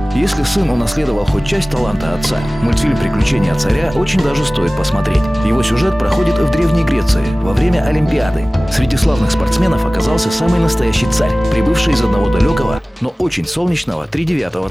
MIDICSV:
0, 0, Header, 1, 6, 480
1, 0, Start_track
1, 0, Tempo, 967742
1, 634, Time_signature, 4, 2, 24, 8
1, 6342, End_track
2, 0, Start_track
2, 0, Title_t, "Flute section"
2, 0, Program_c, 0, 73
2, 0, Note_on_c, 0, 67, 54
2, 0, Note_on_c, 0, 71, 49
2, 0, Note_on_c, 0, 76, 55
2, 0, Note_on_c, 0, 83, 58
2, 478, Note_off_c, 0, 71, 0
2, 507, Note_off_c, 0, 67, 0
2, 511, Note_off_c, 0, 83, 0
2, 632, Note_on_c, 0, 66, 54
2, 635, Note_on_c, 0, 81, 63
2, 636, Note_on_c, 0, 74, 53
2, 2409, Note_off_c, 0, 76, 0
2, 2534, Note_off_c, 0, 66, 0
2, 2553, Note_on_c, 0, 64, 56
2, 2553, Note_on_c, 0, 69, 52
2, 4347, Note_off_c, 0, 74, 0
2, 4351, Note_off_c, 0, 81, 0
2, 4352, Note_off_c, 0, 64, 0
2, 4454, Note_off_c, 0, 69, 0
2, 4474, Note_on_c, 0, 60, 57
2, 4475, Note_on_c, 0, 76, 52
2, 4475, Note_on_c, 0, 83, 62
2, 4478, Note_on_c, 0, 69, 54
2, 5425, Note_off_c, 0, 76, 0
2, 5432, Note_on_c, 0, 78, 60
2, 6243, Note_off_c, 0, 60, 0
2, 6342, Note_off_c, 0, 69, 0
2, 6342, Note_off_c, 0, 78, 0
2, 6342, Note_off_c, 0, 83, 0
2, 6342, End_track
3, 0, Start_track
3, 0, Title_t, "Flugelhorn"
3, 0, Program_c, 1, 56
3, 0, Note_on_c, 1, 67, 79
3, 397, Note_off_c, 1, 67, 0
3, 1128, Note_on_c, 1, 64, 73
3, 1600, Note_on_c, 1, 71, 79
3, 1607, Note_off_c, 1, 64, 0
3, 1957, Note_off_c, 1, 71, 0
3, 1963, Note_on_c, 1, 69, 71
3, 2015, Note_off_c, 1, 69, 0
3, 2080, Note_on_c, 1, 71, 82
3, 2325, Note_on_c, 1, 72, 80
3, 2332, Note_off_c, 1, 71, 0
3, 2442, Note_on_c, 1, 74, 95
3, 2449, Note_off_c, 1, 72, 0
3, 3998, Note_off_c, 1, 74, 0
3, 4482, Note_on_c, 1, 71, 86
3, 4958, Note_on_c, 1, 69, 84
3, 4966, Note_off_c, 1, 71, 0
3, 5432, Note_off_c, 1, 69, 0
3, 5435, Note_on_c, 1, 72, 96
3, 5895, Note_off_c, 1, 72, 0
3, 5914, Note_on_c, 1, 71, 95
3, 6342, Note_off_c, 1, 71, 0
3, 6342, End_track
4, 0, Start_track
4, 0, Title_t, "Tine electric piano"
4, 0, Program_c, 2, 4
4, 0, Control_c, 2, 64, 127
4, 0, Note_on_c, 2, 55, 43
4, 0, Note_on_c, 2, 62, 44
4, 0, Note_on_c, 2, 78, 58
4, 141, Note_off_c, 2, 78, 0
4, 157, Note_on_c, 2, 79, 57
4, 375, Note_off_c, 2, 62, 0
4, 379, Note_off_c, 2, 79, 0
4, 399, Note_on_c, 2, 74, 57
4, 615, Note_off_c, 2, 55, 0
4, 620, Note_off_c, 2, 74, 0
4, 634, Note_on_c, 2, 50, 55
4, 642, Control_c, 2, 64, 0
4, 733, Control_c, 2, 64, 127
4, 875, Note_on_c, 2, 57, 44
4, 1105, Note_off_c, 2, 50, 0
4, 1111, Note_on_c, 2, 50, 45
4, 1347, Note_off_c, 2, 57, 0
4, 1353, Note_on_c, 2, 57, 46
4, 1579, Note_off_c, 2, 50, 0
4, 1585, Note_on_c, 2, 50, 47
4, 2294, Note_off_c, 2, 57, 0
4, 2530, Note_off_c, 2, 50, 0
4, 2547, Note_on_c, 2, 57, 51
4, 2560, Control_c, 2, 64, 0
4, 2651, Control_c, 2, 64, 127
4, 2797, Note_on_c, 2, 64, 44
4, 3027, Note_off_c, 2, 57, 0
4, 3032, Note_on_c, 2, 57, 42
4, 3268, Note_off_c, 2, 64, 0
4, 3274, Note_on_c, 2, 64, 44
4, 3513, Note_off_c, 2, 57, 0
4, 3519, Note_on_c, 2, 57, 41
4, 3755, Note_on_c, 2, 78, 50
4, 3978, Note_off_c, 2, 78, 0
4, 3997, Note_on_c, 2, 76, 54
4, 4214, Note_off_c, 2, 64, 0
4, 4219, Note_off_c, 2, 76, 0
4, 4234, Note_on_c, 2, 76, 53
4, 4457, Note_off_c, 2, 57, 0
4, 4457, Note_off_c, 2, 76, 0
4, 4473, Note_on_c, 2, 57, 57
4, 4480, Control_c, 2, 64, 0
4, 4582, Control_c, 2, 64, 127
4, 4715, Note_on_c, 2, 64, 44
4, 4952, Note_off_c, 2, 57, 0
4, 4958, Note_on_c, 2, 57, 44
4, 5183, Note_off_c, 2, 64, 0
4, 5189, Note_on_c, 2, 64, 44
4, 5427, Note_off_c, 2, 57, 0
4, 5433, Note_on_c, 2, 57, 49
4, 5669, Note_off_c, 2, 64, 0
4, 5675, Note_on_c, 2, 64, 44
4, 5907, Note_off_c, 2, 57, 0
4, 5913, Note_on_c, 2, 57, 49
4, 6149, Note_off_c, 2, 64, 0
4, 6155, Note_on_c, 2, 64, 47
4, 6342, Note_off_c, 2, 57, 0
4, 6342, Note_off_c, 2, 64, 0
4, 6342, End_track
5, 0, Start_track
5, 0, Title_t, "Sub bass"
5, 0, Program_c, 3, 38
5, 0, Note_on_c, 3, 31, 81
5, 372, Note_off_c, 3, 31, 0
5, 389, Note_on_c, 3, 28, 78
5, 614, Note_off_c, 3, 28, 0
5, 634, Note_on_c, 3, 26, 98
5, 974, Note_off_c, 3, 26, 0
5, 987, Note_on_c, 3, 26, 77
5, 1331, Note_off_c, 3, 26, 0
5, 1353, Note_on_c, 3, 26, 81
5, 2294, Note_off_c, 3, 26, 0
5, 2310, Note_on_c, 3, 31, 78
5, 2535, Note_off_c, 3, 31, 0
5, 2552, Note_on_c, 3, 33, 90
5, 2893, Note_off_c, 3, 33, 0
5, 2909, Note_on_c, 3, 33, 85
5, 3252, Note_off_c, 3, 33, 0
5, 3274, Note_on_c, 3, 33, 86
5, 4214, Note_off_c, 3, 33, 0
5, 4233, Note_on_c, 3, 31, 72
5, 4457, Note_off_c, 3, 31, 0
5, 4475, Note_on_c, 3, 33, 94
5, 4815, Note_off_c, 3, 33, 0
5, 4830, Note_on_c, 3, 33, 87
5, 5055, Note_off_c, 3, 33, 0
5, 5189, Note_on_c, 3, 33, 80
5, 6153, Note_on_c, 3, 26, 80
5, 6160, Note_off_c, 3, 33, 0
5, 6342, Note_off_c, 3, 26, 0
5, 6342, End_track
6, 0, Start_track
6, 0, Title_t, "Drums"
6, 633, Note_on_c, 9, 42, 54
6, 634, Note_on_c, 9, 36, 80
6, 682, Note_off_c, 9, 42, 0
6, 683, Note_off_c, 9, 36, 0
6, 761, Note_on_c, 9, 37, 26
6, 811, Note_off_c, 9, 37, 0
6, 873, Note_on_c, 9, 42, 57
6, 922, Note_off_c, 9, 42, 0
6, 1111, Note_on_c, 9, 42, 86
6, 1113, Note_on_c, 9, 37, 98
6, 1161, Note_off_c, 9, 42, 0
6, 1163, Note_off_c, 9, 37, 0
6, 1352, Note_on_c, 9, 36, 78
6, 1353, Note_on_c, 9, 42, 52
6, 1402, Note_off_c, 9, 36, 0
6, 1403, Note_off_c, 9, 42, 0
6, 1593, Note_on_c, 9, 42, 71
6, 1594, Note_on_c, 9, 36, 76
6, 1642, Note_off_c, 9, 42, 0
6, 1643, Note_off_c, 9, 36, 0
6, 1834, Note_on_c, 9, 36, 74
6, 1835, Note_on_c, 9, 42, 68
6, 1884, Note_off_c, 9, 36, 0
6, 1884, Note_off_c, 9, 42, 0
6, 2076, Note_on_c, 9, 42, 71
6, 2077, Note_on_c, 9, 37, 82
6, 2126, Note_off_c, 9, 37, 0
6, 2126, Note_off_c, 9, 42, 0
6, 2318, Note_on_c, 9, 42, 60
6, 2367, Note_off_c, 9, 42, 0
6, 2554, Note_on_c, 9, 36, 78
6, 2554, Note_on_c, 9, 42, 59
6, 2604, Note_off_c, 9, 36, 0
6, 2604, Note_off_c, 9, 42, 0
6, 2679, Note_on_c, 9, 37, 27
6, 2729, Note_off_c, 9, 37, 0
6, 2799, Note_on_c, 9, 42, 57
6, 2849, Note_off_c, 9, 42, 0
6, 3035, Note_on_c, 9, 42, 87
6, 3037, Note_on_c, 9, 37, 100
6, 3085, Note_off_c, 9, 42, 0
6, 3087, Note_off_c, 9, 37, 0
6, 3281, Note_on_c, 9, 42, 54
6, 3331, Note_off_c, 9, 42, 0
6, 3517, Note_on_c, 9, 36, 77
6, 3521, Note_on_c, 9, 42, 76
6, 3567, Note_off_c, 9, 36, 0
6, 3571, Note_off_c, 9, 42, 0
6, 3757, Note_on_c, 9, 36, 75
6, 3760, Note_on_c, 9, 42, 63
6, 3806, Note_off_c, 9, 36, 0
6, 3810, Note_off_c, 9, 42, 0
6, 4003, Note_on_c, 9, 38, 41
6, 4053, Note_off_c, 9, 38, 0
6, 4236, Note_on_c, 9, 45, 69
6, 4286, Note_off_c, 9, 45, 0
6, 4355, Note_on_c, 9, 43, 72
6, 4405, Note_off_c, 9, 43, 0
6, 4474, Note_on_c, 9, 36, 90
6, 4475, Note_on_c, 9, 49, 71
6, 4524, Note_off_c, 9, 36, 0
6, 4524, Note_off_c, 9, 49, 0
6, 4718, Note_on_c, 9, 42, 60
6, 4767, Note_off_c, 9, 42, 0
6, 4956, Note_on_c, 9, 42, 81
6, 4958, Note_on_c, 9, 37, 94
6, 5006, Note_off_c, 9, 42, 0
6, 5008, Note_off_c, 9, 37, 0
6, 5077, Note_on_c, 9, 42, 53
6, 5127, Note_off_c, 9, 42, 0
6, 5199, Note_on_c, 9, 42, 57
6, 5248, Note_off_c, 9, 42, 0
6, 5436, Note_on_c, 9, 36, 76
6, 5440, Note_on_c, 9, 42, 83
6, 5486, Note_off_c, 9, 36, 0
6, 5490, Note_off_c, 9, 42, 0
6, 5675, Note_on_c, 9, 42, 70
6, 5725, Note_off_c, 9, 42, 0
6, 5916, Note_on_c, 9, 37, 92
6, 5916, Note_on_c, 9, 42, 68
6, 5966, Note_off_c, 9, 37, 0
6, 5966, Note_off_c, 9, 42, 0
6, 6153, Note_on_c, 9, 36, 84
6, 6155, Note_on_c, 9, 42, 66
6, 6202, Note_off_c, 9, 36, 0
6, 6205, Note_off_c, 9, 42, 0
6, 6342, End_track
0, 0, End_of_file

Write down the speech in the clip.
Если сын унаследовал хоть часть таланта отца, мультфильм «Приключения царя» очень даже стоит посмотреть. Его сюжет проходит в Древней Греции во время Олимпиады. Среди славных спортсменов оказался самый настоящий царь, прибывший из одного далекого, но очень солнечного тридевятого